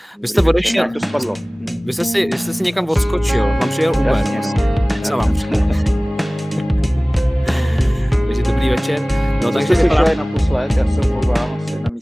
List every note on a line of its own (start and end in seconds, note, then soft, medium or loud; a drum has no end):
0.36 1.32 A#1 medium
0.36 kick loud
0.36 closed hi-hat medium
0.69 1.99 A#3 medium
0.69 closed hi-hat medium
1.00 2.63 G#2 medium
1.00 snare loud
1.00 closed hi-hat medium
1.23 closed hi-hat medium
1.33 1.65 A#1 medium
1.33 closed hi-hat medium
1.66 2.30 A#1 medium
1.66 closed hi-hat medium
2.00 2.64 A#3 medium
2.00 closed hi-hat medium
2.31 2.64 A#1 medium
2.31 snare loud
2.31 closed hi-hat medium
2.65 2.96 A#1 medium
2.65 closed hi-hat medium
2.95 3.56 A#1 loud
2.95 3.92 G#2 loud
2.95 5.19 C#3 medium
2.95 3.25 G#3 medium
2.95 6.79 G#4 medium
2.95 5.19 C5 medium
2.95 kick loud
2.95 closed hi-hat medium
3.28 3.89 C#4 loud
3.28 4.57 G#4 medium
3.28 closed hi-hat medium
3.61 5.22 C#3 medium
3.61 snare loud
3.61 closed hi-hat medium
3.81 closed hi-hat medium
3.93 4.22 G#1 medium
3.93 4.23 G#2 medium
3.93 4.53 C#4 medium
3.93 closed hi-hat medium
4.24 4.88 G#2 medium
4.24 closed hi-hat loud
4.56 4.86 G#1 medium
4.56 4.86 A#3 medium
4.56 5.22 G#4 medium
4.56 kick loud
4.56 closed hi-hat medium
4.77 kick medium
4.89 5.20 G#2 medium
4.89 snare loud
4.89 closed hi-hat medium
5.20 5.38 D#2 loud
5.20 5.53 G#2 medium
5.20 6.82 D#3 medium
5.20 6.82 C#4 medium
5.20 kick medium
5.20 closed hi-hat medium
5.54 5.83 D#2 loud
5.54 6.50 G#2 medium
5.54 kick loud
5.54 closed hi-hat medium
5.86 6.04 A#1 medium
5.86 6.84 G#4 medium
5.86 kick medium
5.86 closed hi-hat medium
6.18 6.83 D#3 medium
6.18 snare loud
6.18 closed hi-hat loud
6.39 closed hi-hat medium
6.51 6.83 G#2 medium
6.51 closed hi-hat medium
6.70 kick medium
6.82 7.12 C#2 loud
6.82 7.45 C3 medium
6.82 10.34 F3 medium
6.82 8.11 C4 medium
6.82 8.11 F4 medium
6.82 closed hi-hat loud
7.14 7.44 C#2 loud
7.14 8.13 C5 medium
7.14 kick loud
7.14 closed hi-hat medium
7.46 7.77 D#2 loud
7.46 7.79 C3 medium
7.46 snare loud
7.46 closed hi-hat medium
7.78 8.08 G#1 loud
7.78 8.12 C3 medium
7.78 kick loud
7.78 closed hi-hat medium
8.11 8.72 A#1 loud
8.11 9.08 G#2 loud
8.11 8.41 G#3 medium
8.11 11.89 G#4 medium
8.11 10.35 C5 medium
8.11 kick loud
8.11 closed hi-hat medium
8.44 9.05 C#4 medium
8.44 9.73 G#4 medium
8.44 closed hi-hat medium
8.77 10.38 C#3 medium
8.77 snare loud
8.77 closed hi-hat medium
8.97 closed hi-hat medium
9.08 9.38 G#1 loud
9.08 9.39 G#2 medium
9.08 9.69 C#4 medium
9.08 closed hi-hat medium
9.40 10.04 G#2 medium
9.40 closed hi-hat loud
9.72 10.02 G#1 medium
9.72 10.02 A#3 medium
9.72 10.38 G#4 medium
9.72 kick loud
9.72 closed hi-hat medium
9.93 kick loud
10.05 10.36 G#2 medium
10.05 snare loud
10.05 closed hi-hat medium
10.36 10.55 D#2 loud
10.36 10.69 G#2 medium
10.36 11.89 D#3 medium
10.36 11.89 C#4 medium
10.36 kick loud
10.36 closed hi-hat medium
10.70 10.99 D#2 loud
10.70 11.66 G#2 loud
10.70 kick loud
10.70 closed hi-hat medium
11.02 11.20 A#1 medium
11.02 11.89 G#4 medium
11.02 kick medium
11.02 closed hi-hat medium
11.22 kick loud
11.22 closed hi-hat medium
11.35 11.89 D#3 medium
11.35 snare loud
11.35 closed hi-hat medium
11.68 11.89 G#2 medium
11.68 closed hi-hat medium
11.86 kick medium